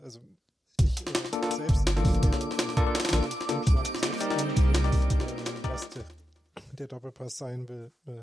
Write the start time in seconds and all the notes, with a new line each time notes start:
0.79 G1 D6, kick, closed hi-hat
0.97 closed hi-hat
1.07 snare
1.15 snare, closed hi-hat
1.25 snare
1.33 A#3 D4 F4 A4, closed hi-hat
1.43 A#3 D4 F4 A4, snare
1.51 closed hi-hat
1.69 G1, kick, closed hi-hat
1.87 snare, closed hi-hat
1.96 A#3 D4 F4 A4, snare
2.05 G1, kick, open hi-hat
2.15 closed hi-hat
2.23 G1, kick, closed hi-hat
2.33 snare
2.41 closed hi-hat
2.51 snare
2.59 snare, closed hi-hat
2.69 snare
2.77 A#3 D4 F4 A4, kick, closed hi-hat
2.87 A#3 D4 F4 A4
2.95 snare, closed hi-hat
3.00 snare, closed hi-hat
3.05 snare, closed hi-hat
3.09 A#1, snare, closed hi-hat
3.13 A#3 D4 F4 A4, snare, closed hi-hat
3.23 snare
3.31 closed hi-hat
3.41 snare
3.49 A#3 D4 F4 A4, snare, closed hi-hat
3.67 C2 G3 A#3 C4 D#4, kick, closed hi-hat, shaker
3.77 closed hi-hat
3.85 closed hi-hat, shaker
3.95 snare
4.03 snare, closed hi-hat, shaker
4.13 snare
4.20 D#4 G4 A#4 D5, closed hi-hat, shaker
4.30 D#4 G4 A#4 D5, snare
4.38 closed hi-hat, shaker
4.48 snare
4.56 C2, kick, closed hi-hat, shaker
4.74 snare, closed hi-hat, shaker
4.84 D#4 G4 A#4 D5, snare
4.92 C2, kick, open hi-hat, shaker
5.02 closed hi-hat
5.10 C2, kick, closed hi-hat, shaker
5.20 snare
5.28 closed hi-hat, shaker
5.38 snare
5.46 snare, closed hi-hat, shaker
5.56 snare
5.64 D#4 G4 A#4 D5, kick, closed hi-hat, shaker
5.74 D#4 G4 A#4 D5
5.82 snare, closed hi-hat, shaker
5.92 snare, closed hi-hat
5.96 D#2 G4 D5, snare, closed hi-hat, shaker
6.00 D#4 A#4, snare, closed hi-hat
6.10 snare
6.18 snare, closed hi-hat, shaker
6.28 snare
6.35 D#4 G4 A#4 D5, snare, closed hi-hat, shaker
6.46 snare, closed hi-hat